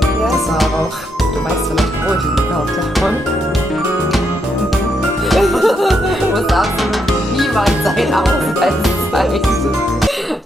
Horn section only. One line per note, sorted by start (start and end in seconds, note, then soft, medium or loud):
0.02 0.14 G3 loud
0.02 0.14 D#4 loud
0.02 0.14 G4 loud
0.31 0.43 F3 loud
0.31 0.43 A#3 medium
0.31 0.43 D4 loud
0.31 0.43 F4 loud
0.61 0.85 G3 medium
0.61 0.85 D#4 loud
0.61 0.84 G4 loud
1.34 1.46 A3 medium
1.34 1.46 C#4 medium
1.34 1.46 E4 medium
1.34 1.46 A4 medium
1.49 1.61 A#3 medium
1.49 1.61 D#4 medium
1.49 1.61 F#4 medium
1.49 1.61 A#4 medium
1.93 2.17 G#3 loud
1.93 2.17 C#4 loud
1.93 2.17 E4 loud
1.93 2.17 G#4 loud
2.37 2.49 G#3 loud
2.37 2.49 D#4 loud
2.37 2.49 F4 medium
2.37 2.49 G#4 loud
2.66 2.79 F3 medium
2.66 2.79 C#4 medium
2.66 2.79 F4 loud
2.96 3.20 G#3 loud
2.96 3.20 D#4 loud
2.96 3.20 F4 medium
2.96 3.20 G#4 loud
3.55 3.67 G#3 medium
3.55 3.67 C#4 loud
3.55 3.67 F4 loud
3.55 3.67 G#4 loud
3.84 4.08 F#3 loud
3.84 4.08 A#3 loud
3.84 4.08 C#4 loud
3.84 4.08 F#4 loud
4.14 4.37 G#3 loud
4.14 4.37 C#4 loud
4.14 4.37 F4 loud
4.14 4.37 G#4 loud
4.72 4.85 G3 loud
4.72 4.84 D#4 loud
4.72 4.84 G4 loud
5.02 5.14 F3 loud
5.02 5.14 A#3 loud
5.02 5.14 D4 loud
5.02 5.14 F4 loud
5.31 5.55 G3 medium
5.31 5.55 D#4 medium
5.31 5.55 G4 loud
6.05 6.17 A3 medium
6.05 6.17 C#4 medium
6.05 6.17 E4 medium
6.05 6.17 A4 loud
6.19 6.31 A#3 medium
6.19 6.31 D#4 medium
6.19 6.32 F#4 medium
6.19 6.31 A#4 medium
6.64 6.87 G#3 loud
6.64 6.88 C#4 loud
6.64 6.88 E4 medium
6.64 6.87 G#4 loud
7.08 7.20 G#3 medium
7.08 7.20 D#4 medium
7.08 7.20 F4 medium
7.08 7.20 G#4 loud
7.38 7.49 F3 medium
7.38 7.49 C#4 medium
7.38 7.50 F4 medium
7.67 7.91 G#3 loud
7.67 7.91 D#4 medium
7.67 7.91 F4 medium
7.67 7.91 G#4 loud
8.26 8.38 G#3 medium
8.26 8.38 C#4 loud
8.26 8.38 F4 medium
8.26 8.38 G#4 loud
8.55 8.79 F#3 medium
8.55 8.79 A#3 loud
8.55 8.79 C#4 loud
8.55 8.79 F#4 loud
8.85 9.09 G#3 loud
8.85 9.09 C#4 medium
8.85 9.08 F4 loud
8.85 9.09 G#4 loud
9.44 9.55 G3 loud
9.44 9.55 D#4 loud
9.44 9.55 G4 loud
9.73 9.85 F3 loud
9.73 9.85 A#3 medium
9.73 9.85 D4 medium
9.73 9.85 F4 loud
10.02 10.07 G3 loud
10.02 10.07 D#4 loud
10.02 10.07 G4 loud